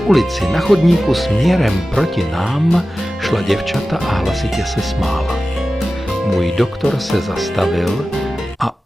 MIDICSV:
0, 0, Header, 1, 8, 480
1, 0, Start_track
1, 0, Key_signature, -4, "minor"
1, 0, Tempo, 515907
1, 1084, Time_signature, 4, 2, 24, 8
1, 7962, End_track
2, 0, Start_track
2, 0, Title_t, "Nylon-string guitar"
2, 0, Program_c, 0, 24
2, 0, Note_on_c, 0, 68, 90
2, 131, Note_on_c, 0, 72, 97
2, 137, Note_off_c, 0, 68, 0
2, 375, Note_off_c, 0, 72, 0
2, 383, Note_on_c, 0, 73, 107
2, 861, Note_off_c, 0, 73, 0
2, 865, Note_on_c, 0, 72, 112
2, 1302, Note_off_c, 0, 72, 0
2, 1343, Note_on_c, 0, 70, 101
2, 1781, Note_off_c, 0, 70, 0
2, 1828, Note_on_c, 0, 67, 83
2, 2738, Note_off_c, 0, 67, 0
2, 3013, Note_on_c, 0, 72, 101
2, 3076, Note_off_c, 0, 72, 0
2, 3253, Note_on_c, 0, 73, 107
2, 3731, Note_off_c, 0, 73, 0
2, 3735, Note_on_c, 0, 72, 93
2, 3967, Note_off_c, 0, 72, 0
2, 3970, Note_on_c, 0, 76, 104
2, 4205, Note_off_c, 0, 76, 0
2, 4208, Note_on_c, 0, 77, 113
2, 4686, Note_off_c, 0, 77, 0
2, 4690, Note_on_c, 0, 76, 112
2, 5133, Note_off_c, 0, 76, 0
2, 5175, Note_on_c, 0, 73, 94
2, 5656, Note_off_c, 0, 73, 0
2, 5660, Note_on_c, 0, 72, 86
2, 6575, Note_off_c, 0, 72, 0
2, 6850, Note_on_c, 0, 67, 92
2, 7070, Note_off_c, 0, 67, 0
2, 7086, Note_on_c, 0, 68, 92
2, 7449, Note_off_c, 0, 68, 0
2, 7449, Note_on_c, 0, 67, 92
2, 7554, Note_off_c, 0, 67, 0
2, 7558, Note_on_c, 0, 67, 89
2, 7784, Note_off_c, 0, 67, 0
2, 7796, Note_on_c, 0, 70, 100
2, 7862, Note_off_c, 0, 70, 0
2, 7962, End_track
3, 0, Start_track
3, 0, Title_t, "Cuban tres"
3, 0, Program_c, 1, 25
3, 0, Note_on_c, 1, 65, 75
3, 351, Note_off_c, 1, 65, 0
3, 369, Note_on_c, 1, 67, 84
3, 599, Note_off_c, 1, 67, 0
3, 610, Note_on_c, 1, 60, 84
3, 1073, Note_off_c, 1, 60, 0
3, 1089, Note_on_c, 1, 60, 91
3, 1552, Note_off_c, 1, 60, 0
3, 1573, Note_on_c, 1, 64, 73
3, 1801, Note_off_c, 1, 64, 0
3, 1818, Note_on_c, 1, 72, 76
3, 2277, Note_off_c, 1, 72, 0
3, 2293, Note_on_c, 1, 67, 82
3, 2754, Note_off_c, 1, 67, 0
3, 2778, Note_on_c, 1, 60, 98
3, 3004, Note_off_c, 1, 60, 0
3, 3018, Note_on_c, 1, 65, 82
3, 3244, Note_off_c, 1, 65, 0
3, 3252, Note_on_c, 1, 67, 91
3, 3713, Note_off_c, 1, 67, 0
3, 3733, Note_on_c, 1, 65, 80
3, 4194, Note_off_c, 1, 65, 0
3, 4219, Note_on_c, 1, 67, 81
3, 4444, Note_off_c, 1, 67, 0
3, 4453, Note_on_c, 1, 60, 80
3, 4914, Note_off_c, 1, 60, 0
3, 4933, Note_on_c, 1, 60, 87
3, 5394, Note_off_c, 1, 60, 0
3, 5415, Note_on_c, 1, 64, 79
3, 5642, Note_off_c, 1, 64, 0
3, 5653, Note_on_c, 1, 72, 76
3, 6114, Note_off_c, 1, 72, 0
3, 6127, Note_on_c, 1, 67, 81
3, 6591, Note_off_c, 1, 67, 0
3, 6607, Note_on_c, 1, 60, 85
3, 6838, Note_off_c, 1, 60, 0
3, 6846, Note_on_c, 1, 65, 75
3, 7078, Note_off_c, 1, 65, 0
3, 7082, Note_on_c, 1, 79, 85
3, 7549, Note_off_c, 1, 79, 0
3, 7567, Note_on_c, 1, 65, 77
3, 7962, Note_off_c, 1, 65, 0
3, 7962, End_track
4, 0, Start_track
4, 0, Title_t, "Violin section"
4, 0, Program_c, 2, 48
4, 0, Note_on_c, 2, 60, 84
4, 108, Note_off_c, 2, 60, 0
4, 128, Note_on_c, 2, 65, 86
4, 349, Note_off_c, 2, 65, 0
4, 365, Note_on_c, 2, 65, 95
4, 811, Note_off_c, 2, 65, 0
4, 860, Note_on_c, 2, 64, 90
4, 1299, Note_off_c, 2, 64, 0
4, 1353, Note_on_c, 2, 64, 89
4, 1786, Note_off_c, 2, 64, 0
4, 1825, Note_on_c, 2, 58, 79
4, 2737, Note_off_c, 2, 58, 0
4, 3015, Note_on_c, 2, 65, 70
4, 3120, Note_off_c, 2, 65, 0
4, 3235, Note_on_c, 2, 65, 85
4, 3685, Note_off_c, 2, 65, 0
4, 3732, Note_on_c, 2, 64, 79
4, 3951, Note_off_c, 2, 64, 0
4, 3981, Note_on_c, 2, 67, 91
4, 4196, Note_off_c, 2, 67, 0
4, 4214, Note_on_c, 2, 68, 90
4, 4655, Note_off_c, 2, 68, 0
4, 4691, Note_on_c, 2, 67, 88
4, 5134, Note_off_c, 2, 67, 0
4, 5174, Note_on_c, 2, 64, 87
4, 5616, Note_off_c, 2, 64, 0
4, 5651, Note_on_c, 2, 64, 80
4, 6570, Note_off_c, 2, 64, 0
4, 6844, Note_on_c, 2, 60, 66
4, 7067, Note_off_c, 2, 60, 0
4, 7077, Note_on_c, 2, 60, 77
4, 7412, Note_off_c, 2, 60, 0
4, 7412, Note_on_c, 2, 59, 77
4, 7527, Note_off_c, 2, 59, 0
4, 7557, Note_on_c, 2, 58, 78
4, 7784, Note_off_c, 2, 58, 0
4, 7803, Note_on_c, 2, 65, 80
4, 7911, Note_off_c, 2, 65, 0
4, 7962, End_track
5, 0, Start_track
5, 0, Title_t, "Steel-string acoustic guitar"
5, 0, Program_c, 3, 25
5, 0, Note_on_c, 3, 53, 60
5, 0, Note_on_c, 3, 56, 57
5, 0, Note_on_c, 3, 60, 62
5, 0, Note_on_c, 3, 67, 69
5, 113, Note_off_c, 3, 67, 0
5, 116, Note_off_c, 3, 60, 0
5, 117, Note_off_c, 3, 56, 0
5, 118, Note_off_c, 3, 53, 0
5, 601, Note_on_c, 3, 53, 62
5, 606, Note_on_c, 3, 56, 58
5, 611, Note_on_c, 3, 60, 62
5, 615, Note_on_c, 3, 67, 64
5, 1073, Note_off_c, 3, 53, 0
5, 1075, Note_off_c, 3, 56, 0
5, 1077, Note_on_c, 3, 48, 67
5, 1078, Note_off_c, 3, 60, 0
5, 1080, Note_off_c, 3, 67, 0
5, 1081, Note_on_c, 3, 52, 75
5, 1085, Note_on_c, 3, 58, 87
5, 1090, Note_on_c, 3, 60, 83
5, 1093, Note_on_c, 3, 64, 91
5, 1311, Note_off_c, 3, 48, 0
5, 1312, Note_off_c, 3, 64, 0
5, 1313, Note_off_c, 3, 52, 0
5, 1315, Note_off_c, 3, 58, 0
5, 1315, Note_off_c, 3, 60, 0
5, 1323, Note_on_c, 3, 64, 71
5, 1326, Note_on_c, 3, 60, 70
5, 1332, Note_on_c, 3, 58, 64
5, 1337, Note_on_c, 3, 52, 63
5, 1788, Note_off_c, 3, 64, 0
5, 1791, Note_off_c, 3, 60, 0
5, 1798, Note_off_c, 3, 58, 0
5, 1799, Note_on_c, 3, 64, 74
5, 1801, Note_off_c, 3, 52, 0
5, 1802, Note_on_c, 3, 60, 68
5, 1810, Note_on_c, 3, 58, 60
5, 1811, Note_on_c, 3, 52, 63
5, 2030, Note_off_c, 3, 52, 0
5, 2031, Note_off_c, 3, 58, 0
5, 2031, Note_off_c, 3, 60, 0
5, 2032, Note_off_c, 3, 64, 0
5, 2519, Note_on_c, 3, 52, 59
5, 2524, Note_on_c, 3, 58, 61
5, 2527, Note_on_c, 3, 60, 62
5, 2530, Note_on_c, 3, 64, 65
5, 2992, Note_off_c, 3, 52, 0
5, 2994, Note_off_c, 3, 58, 0
5, 2996, Note_off_c, 3, 60, 0
5, 2997, Note_off_c, 3, 64, 0
5, 3005, Note_on_c, 3, 48, 75
5, 3012, Note_on_c, 3, 53, 74
5, 3013, Note_on_c, 3, 56, 88
5, 3018, Note_on_c, 3, 60, 79
5, 3021, Note_on_c, 3, 67, 84
5, 3231, Note_off_c, 3, 67, 0
5, 3234, Note_off_c, 3, 48, 0
5, 3238, Note_off_c, 3, 53, 0
5, 3239, Note_off_c, 3, 56, 0
5, 3241, Note_off_c, 3, 60, 0
5, 3242, Note_on_c, 3, 67, 76
5, 3253, Note_on_c, 3, 56, 65
5, 3258, Note_on_c, 3, 53, 62
5, 3705, Note_off_c, 3, 67, 0
5, 3716, Note_off_c, 3, 56, 0
5, 3716, Note_on_c, 3, 67, 77
5, 3721, Note_off_c, 3, 53, 0
5, 3723, Note_on_c, 3, 60, 70
5, 3727, Note_on_c, 3, 56, 66
5, 3733, Note_on_c, 3, 53, 51
5, 3950, Note_off_c, 3, 67, 0
5, 3954, Note_off_c, 3, 60, 0
5, 3955, Note_off_c, 3, 53, 0
5, 3956, Note_off_c, 3, 56, 0
5, 4440, Note_on_c, 3, 53, 61
5, 4449, Note_on_c, 3, 56, 64
5, 4451, Note_on_c, 3, 60, 65
5, 4457, Note_on_c, 3, 67, 67
5, 4912, Note_off_c, 3, 53, 0
5, 4916, Note_off_c, 3, 56, 0
5, 4917, Note_off_c, 3, 60, 0
5, 4921, Note_off_c, 3, 67, 0
5, 4925, Note_on_c, 3, 48, 76
5, 4931, Note_on_c, 3, 52, 72
5, 4933, Note_on_c, 3, 58, 87
5, 4935, Note_on_c, 3, 60, 82
5, 4940, Note_on_c, 3, 64, 79
5, 5151, Note_off_c, 3, 64, 0
5, 5155, Note_off_c, 3, 48, 0
5, 5157, Note_off_c, 3, 52, 0
5, 5158, Note_off_c, 3, 58, 0
5, 5159, Note_off_c, 3, 60, 0
5, 5163, Note_on_c, 3, 64, 70
5, 5170, Note_on_c, 3, 60, 73
5, 5176, Note_on_c, 3, 58, 64
5, 5180, Note_on_c, 3, 52, 60
5, 5633, Note_off_c, 3, 64, 0
5, 5637, Note_off_c, 3, 60, 0
5, 5640, Note_off_c, 3, 58, 0
5, 5642, Note_off_c, 3, 52, 0
5, 5643, Note_on_c, 3, 64, 73
5, 5648, Note_on_c, 3, 60, 62
5, 5653, Note_on_c, 3, 58, 66
5, 5657, Note_on_c, 3, 52, 54
5, 5873, Note_off_c, 3, 64, 0
5, 5876, Note_off_c, 3, 60, 0
5, 5879, Note_off_c, 3, 58, 0
5, 5880, Note_off_c, 3, 52, 0
5, 6365, Note_on_c, 3, 52, 61
5, 6371, Note_on_c, 3, 58, 61
5, 6373, Note_on_c, 3, 60, 59
5, 6376, Note_on_c, 3, 64, 60
5, 6835, Note_off_c, 3, 52, 0
5, 6838, Note_off_c, 3, 58, 0
5, 6839, Note_off_c, 3, 60, 0
5, 6841, Note_off_c, 3, 64, 0
5, 6844, Note_on_c, 3, 48, 79
5, 6848, Note_on_c, 3, 53, 78
5, 6851, Note_on_c, 3, 56, 72
5, 6853, Note_on_c, 3, 60, 87
5, 6859, Note_on_c, 3, 67, 83
5, 7073, Note_off_c, 3, 60, 0
5, 7075, Note_off_c, 3, 48, 0
5, 7076, Note_off_c, 3, 53, 0
5, 7078, Note_off_c, 3, 56, 0
5, 7082, Note_off_c, 3, 67, 0
5, 7084, Note_on_c, 3, 60, 66
5, 7089, Note_on_c, 3, 56, 61
5, 7092, Note_on_c, 3, 53, 57
5, 7549, Note_off_c, 3, 60, 0
5, 7551, Note_off_c, 3, 56, 0
5, 7553, Note_on_c, 3, 67, 71
5, 7556, Note_off_c, 3, 53, 0
5, 7560, Note_on_c, 3, 60, 63
5, 7562, Note_on_c, 3, 56, 63
5, 7567, Note_on_c, 3, 53, 57
5, 7783, Note_off_c, 3, 53, 0
5, 7786, Note_off_c, 3, 67, 0
5, 7787, Note_off_c, 3, 56, 0
5, 7787, Note_off_c, 3, 60, 0
5, 7962, End_track
6, 0, Start_track
6, 0, Title_t, "Upright bass"
6, 0, Program_c, 4, 32
6, 0, Note_on_c, 4, 36, 97
6, 567, Note_off_c, 4, 36, 0
6, 598, Note_on_c, 4, 36, 93
6, 1740, Note_off_c, 4, 36, 0
6, 1796, Note_on_c, 4, 43, 100
6, 2483, Note_off_c, 4, 43, 0
6, 2514, Note_on_c, 4, 41, 92
6, 3657, Note_off_c, 4, 41, 0
6, 3723, Note_on_c, 4, 36, 97
6, 4406, Note_off_c, 4, 36, 0
6, 4444, Note_on_c, 4, 36, 97
6, 5583, Note_off_c, 4, 36, 0
6, 5642, Note_on_c, 4, 43, 101
6, 6326, Note_off_c, 4, 43, 0
6, 6362, Note_on_c, 4, 41, 89
6, 7502, Note_off_c, 4, 41, 0
6, 7554, Note_on_c, 4, 36, 94
6, 7962, Note_off_c, 4, 36, 0
6, 7962, End_track
7, 0, Start_track
7, 0, Title_t, "Muted steel-string acoustic guitar strokes"
7, 127, Note_on_c, 9, 29, 68
7, 220, Note_off_c, 9, 29, 0
7, 2037, Note_on_c, 9, 29, 66
7, 2130, Note_off_c, 9, 29, 0
7, 3964, Note_on_c, 9, 29, 69
7, 4057, Note_off_c, 9, 29, 0
7, 5891, Note_on_c, 9, 29, 71
7, 5984, Note_off_c, 9, 29, 0
7, 7793, Note_on_c, 9, 29, 72
7, 7886, Note_off_c, 9, 29, 0
7, 7962, End_track
8, 0, Start_track
8, 0, Title_t, "Drums"
8, 124, Note_on_c, 9, 74, 73
8, 127, Note_on_c, 9, 56, 106
8, 132, Note_on_c, 9, 63, 41
8, 217, Note_off_c, 9, 74, 0
8, 221, Note_off_c, 9, 56, 0
8, 225, Note_off_c, 9, 63, 0
8, 374, Note_on_c, 9, 63, 38
8, 467, Note_off_c, 9, 63, 0
8, 607, Note_on_c, 9, 63, 94
8, 608, Note_on_c, 9, 56, 73
8, 611, Note_on_c, 9, 73, 73
8, 700, Note_off_c, 9, 63, 0
8, 701, Note_off_c, 9, 56, 0
8, 704, Note_off_c, 9, 73, 0
8, 837, Note_on_c, 9, 73, 76
8, 845, Note_on_c, 9, 63, 97
8, 853, Note_on_c, 9, 56, 72
8, 930, Note_off_c, 9, 73, 0
8, 938, Note_off_c, 9, 63, 0
8, 946, Note_off_c, 9, 56, 0
8, 1073, Note_on_c, 9, 74, 80
8, 1077, Note_on_c, 9, 63, 36
8, 1088, Note_on_c, 9, 56, 106
8, 1166, Note_off_c, 9, 74, 0
8, 1170, Note_off_c, 9, 63, 0
8, 1182, Note_off_c, 9, 56, 0
8, 1325, Note_on_c, 9, 63, 37
8, 1418, Note_off_c, 9, 63, 0
8, 1561, Note_on_c, 9, 63, 97
8, 1562, Note_on_c, 9, 73, 84
8, 1575, Note_on_c, 9, 56, 74
8, 1654, Note_off_c, 9, 63, 0
8, 1655, Note_off_c, 9, 73, 0
8, 1668, Note_off_c, 9, 56, 0
8, 1799, Note_on_c, 9, 63, 37
8, 1801, Note_on_c, 9, 73, 74
8, 1892, Note_off_c, 9, 63, 0
8, 1894, Note_off_c, 9, 73, 0
8, 2033, Note_on_c, 9, 74, 77
8, 2045, Note_on_c, 9, 63, 40
8, 2053, Note_on_c, 9, 56, 115
8, 2126, Note_off_c, 9, 74, 0
8, 2138, Note_off_c, 9, 63, 0
8, 2146, Note_off_c, 9, 56, 0
8, 2281, Note_on_c, 9, 63, 36
8, 2374, Note_off_c, 9, 63, 0
8, 2518, Note_on_c, 9, 73, 75
8, 2520, Note_on_c, 9, 63, 90
8, 2531, Note_on_c, 9, 56, 79
8, 2611, Note_off_c, 9, 73, 0
8, 2613, Note_off_c, 9, 63, 0
8, 2624, Note_off_c, 9, 56, 0
8, 2762, Note_on_c, 9, 63, 89
8, 2762, Note_on_c, 9, 73, 78
8, 2772, Note_on_c, 9, 56, 72
8, 2855, Note_off_c, 9, 63, 0
8, 2855, Note_off_c, 9, 73, 0
8, 2865, Note_off_c, 9, 56, 0
8, 3002, Note_on_c, 9, 63, 39
8, 3004, Note_on_c, 9, 74, 77
8, 3007, Note_on_c, 9, 56, 105
8, 3095, Note_off_c, 9, 63, 0
8, 3097, Note_off_c, 9, 74, 0
8, 3100, Note_off_c, 9, 56, 0
8, 3246, Note_on_c, 9, 63, 36
8, 3339, Note_off_c, 9, 63, 0
8, 3481, Note_on_c, 9, 63, 105
8, 3484, Note_on_c, 9, 56, 76
8, 3491, Note_on_c, 9, 73, 77
8, 3574, Note_off_c, 9, 63, 0
8, 3577, Note_off_c, 9, 56, 0
8, 3584, Note_off_c, 9, 73, 0
8, 3721, Note_on_c, 9, 73, 78
8, 3725, Note_on_c, 9, 56, 71
8, 3726, Note_on_c, 9, 63, 35
8, 3726, Note_on_c, 9, 64, 91
8, 3814, Note_off_c, 9, 73, 0
8, 3818, Note_off_c, 9, 56, 0
8, 3819, Note_off_c, 9, 63, 0
8, 3819, Note_off_c, 9, 64, 0
8, 3959, Note_on_c, 9, 56, 121
8, 3962, Note_on_c, 9, 74, 71
8, 3971, Note_on_c, 9, 63, 39
8, 3971, Note_on_c, 9, 64, 80
8, 4052, Note_off_c, 9, 56, 0
8, 4055, Note_off_c, 9, 74, 0
8, 4064, Note_off_c, 9, 63, 0
8, 4064, Note_off_c, 9, 64, 0
8, 4213, Note_on_c, 9, 63, 37
8, 4306, Note_off_c, 9, 63, 0
8, 4442, Note_on_c, 9, 63, 86
8, 4448, Note_on_c, 9, 56, 81
8, 4448, Note_on_c, 9, 73, 75
8, 4535, Note_off_c, 9, 63, 0
8, 4541, Note_off_c, 9, 56, 0
8, 4541, Note_off_c, 9, 73, 0
8, 4680, Note_on_c, 9, 63, 95
8, 4681, Note_on_c, 9, 56, 72
8, 4685, Note_on_c, 9, 73, 70
8, 4774, Note_off_c, 9, 56, 0
8, 4774, Note_off_c, 9, 63, 0
8, 4778, Note_off_c, 9, 73, 0
8, 4922, Note_on_c, 9, 56, 111
8, 4923, Note_on_c, 9, 74, 80
8, 4929, Note_on_c, 9, 63, 36
8, 5015, Note_off_c, 9, 56, 0
8, 5016, Note_off_c, 9, 74, 0
8, 5022, Note_off_c, 9, 63, 0
8, 5169, Note_on_c, 9, 63, 34
8, 5263, Note_off_c, 9, 63, 0
8, 5402, Note_on_c, 9, 56, 74
8, 5411, Note_on_c, 9, 63, 105
8, 5411, Note_on_c, 9, 73, 80
8, 5495, Note_off_c, 9, 56, 0
8, 5504, Note_off_c, 9, 63, 0
8, 5504, Note_off_c, 9, 73, 0
8, 5653, Note_on_c, 9, 63, 39
8, 5653, Note_on_c, 9, 73, 82
8, 5746, Note_off_c, 9, 73, 0
8, 5747, Note_off_c, 9, 63, 0
8, 5883, Note_on_c, 9, 56, 112
8, 5896, Note_on_c, 9, 74, 71
8, 5902, Note_on_c, 9, 63, 39
8, 5976, Note_off_c, 9, 56, 0
8, 5989, Note_off_c, 9, 74, 0
8, 5995, Note_off_c, 9, 63, 0
8, 6140, Note_on_c, 9, 63, 37
8, 6233, Note_off_c, 9, 63, 0
8, 6367, Note_on_c, 9, 56, 75
8, 6367, Note_on_c, 9, 60, 88
8, 6373, Note_on_c, 9, 73, 75
8, 6376, Note_on_c, 9, 63, 88
8, 6460, Note_off_c, 9, 56, 0
8, 6460, Note_off_c, 9, 60, 0
8, 6466, Note_off_c, 9, 73, 0
8, 6470, Note_off_c, 9, 63, 0
8, 6603, Note_on_c, 9, 56, 71
8, 6603, Note_on_c, 9, 61, 102
8, 6606, Note_on_c, 9, 63, 90
8, 6609, Note_on_c, 9, 73, 76
8, 6696, Note_off_c, 9, 56, 0
8, 6696, Note_off_c, 9, 61, 0
8, 6699, Note_off_c, 9, 63, 0
8, 6702, Note_off_c, 9, 73, 0
8, 6842, Note_on_c, 9, 74, 78
8, 6850, Note_on_c, 9, 56, 107
8, 6850, Note_on_c, 9, 63, 37
8, 6935, Note_off_c, 9, 74, 0
8, 6943, Note_off_c, 9, 56, 0
8, 6943, Note_off_c, 9, 63, 0
8, 7092, Note_on_c, 9, 63, 39
8, 7185, Note_off_c, 9, 63, 0
8, 7322, Note_on_c, 9, 73, 83
8, 7325, Note_on_c, 9, 63, 101
8, 7331, Note_on_c, 9, 56, 76
8, 7415, Note_off_c, 9, 73, 0
8, 7418, Note_off_c, 9, 63, 0
8, 7424, Note_off_c, 9, 56, 0
8, 7559, Note_on_c, 9, 73, 76
8, 7564, Note_on_c, 9, 63, 40
8, 7564, Note_on_c, 9, 64, 91
8, 7570, Note_on_c, 9, 56, 68
8, 7652, Note_off_c, 9, 73, 0
8, 7657, Note_off_c, 9, 63, 0
8, 7657, Note_off_c, 9, 64, 0
8, 7663, Note_off_c, 9, 56, 0
8, 7797, Note_on_c, 9, 63, 37
8, 7800, Note_on_c, 9, 74, 73
8, 7803, Note_on_c, 9, 56, 110
8, 7890, Note_off_c, 9, 63, 0
8, 7893, Note_off_c, 9, 74, 0
8, 7896, Note_off_c, 9, 56, 0
8, 7962, End_track
0, 0, End_of_file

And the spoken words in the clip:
ulici na chodníku směrem proti nám šla děvčata a hlasitě se smála. Můj doktor se zastavil a